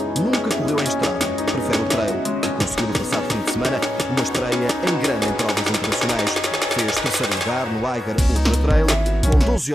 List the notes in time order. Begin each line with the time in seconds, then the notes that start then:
Already playing: C#2 B3 C#4 E4 F#4 G#4 C#5 D#5
0.00 D#4
0.16 B3, closed hi-hat
0.33 C#4, snare
0.51 D#2 E4, snare, closed hi-hat
0.68 F#4, closed hi-hat
0.78 snare
0.85 C#4, closed hi-hat
1.03 C#5, snare, closed hi-hat
1.21 C#2 C#4, snare, closed hi-hat
1.38 D#4, closed hi-hat
1.48 snare
1.55 B3
1.73 C#4, snare, closed hi-hat
1.90 E4, snare, closed hi-hat
2.08 F#4, closed hi-hat
2.25 G#1 G#3, closed hi-hat
2.43 C#4, snare, closed hi-hat
2.60 B1 C#4, kick, snare, closed hi-hat, riser
2.76 D#4 F#4, snare, closed hi-hat
2.95 B3, kick, snare, closed hi-hat
3.00 B4
3.12 C#4, snare
3.30 C#2 D#4, kick, snare, closed hi-hat
3.47 F#4, snare, closed hi-hat
3.65 C#4, kick, snare, closed hi-hat
3.82 F#2 C#5, snare, closed hi-hat
4.00 C#4, kick, snare, closed hi-hat
4.17 D#4, snare, closed hi-hat
4.35 B3, kick, snare, closed hi-hat
4.52 C#4, snare
4.69 D#4, kick, snare, closed hi-hat
4.87 C#2 F#4, snare, closed hi-hat
5.04 C#4, kick, snare, closed hi-hat
5.22 G#4, snare, closed hi-hat
5.25 closed hi-hat
5.28 closed hi-hat
5.39 B1 C#4, kick, snare, closed hi-hat
5.49 snare
5.57 D#4, snare, closed hi-hat
5.66 snare
5.74 B3, kick, snare, closed hi-hat
5.84 snare
5.92 C#4, snare
6.01 snare
6.09 C#2 D#4, kick, snare, closed hi-hat
6.19 snare
6.26 F#4, snare, closed hi-hat
6.36 snare
6.44 C#4, kick, snare, closed hi-hat
6.54 snare
6.61 C#2 C#5, snare, closed hi-hat
6.71 snare
6.79 C#4, kick, snare, closed hi-hat
6.88 snare
6.96 D#4, snare, closed hi-hat
7.06 snare
7.13 B3, kick, snare, closed hi-hat
7.24 snare
7.31 C#4, snare, closed hi-hat
7.34 closed hi-hat
7.37 snare, closed hi-hat
7.48 D#4
7.66 F#4
7.83 B3
8.01 C#4
8.18 C#2 C#4, kick, closed hi-hat, crash
8.35 D#4, closed hi-hat
8.43 E3, snare
8.53 B3, closed hi-hat
8.64 G#4
8.71 G#1 C#4, kick
8.88 E4, snare, closed hi-hat
9.06 F#4, closed hi-hat
9.23 B1 C#4, closed hi-hat
9.32 kick
9.41 C#5, snare, closed hi-hat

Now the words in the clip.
nunca correu em estrada, prefere o trail e conseguiu no passado fim de semana uma estreia em grande em provas internacionais. Fez terceiro lugar no Eiger Ultra Trail com 12